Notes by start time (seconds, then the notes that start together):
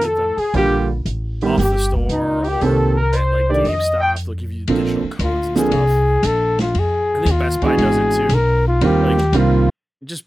Already playing: F2
0.01 A4, closed hi-hat
0.06 A4
0.37 G#4, muted upright bass stroke, open hi-hat
0.54 A#1 D3 G3 A#3 F4 G4, open hi-hat
0.58 G4
1.05 A1, closed hi-hat
1.41 D#3 G3 B3 G4, open hi-hat
1.57 G1 G4, snare, open hi-hat
1.62 G4
1.92 A#3, kick
2.09 C#2 D#4, closed hi-hat
2.44 G4, open hi-hat
2.49 G4
2.61 C2 D#3 A#3 C4 G4 A4, open hi-hat
2.66 A4
2.96 A#4
3.01 A#4
3.13 C5, closed hi-hat
3.49 D#3 A3 D4 G4 D5
3.64 F2 D#5, open hi-hat
3.69 D#5
4.00 G5
4.16 closed hi-hat
4.67 A#1 F3 A#3 C4 D4 A4, ride
5.03 muted upright bass stroke
5.19 D2, hi-hat pedal, ride
5.24 F4
5.56 F3 A#3 C4 D4 G#4 A4, snare
5.71 C2, ride
6.23 A#1 A4, hi-hat pedal, ride
6.59 F4, snare, ride
6.75 F2, ride
6.79 G#4
7.25 D#2, hi-hat pedal, ride
7.31 F4
7.62 E3 G#3 B3 D4 F#4 G#4, muted upright bass stroke, kick, ride
7.78 G#1, ride
8.29 B1, hi-hat pedal, ride
8.34 A#4
8.68 F4
8.81 D#2 D#3 G3 A#3 C4 F4, ride
8.85 G4
9.18 snare
9.33 C2 D#3 G3 A#3 C4 F4, hi-hat pedal, ride
9.37 F4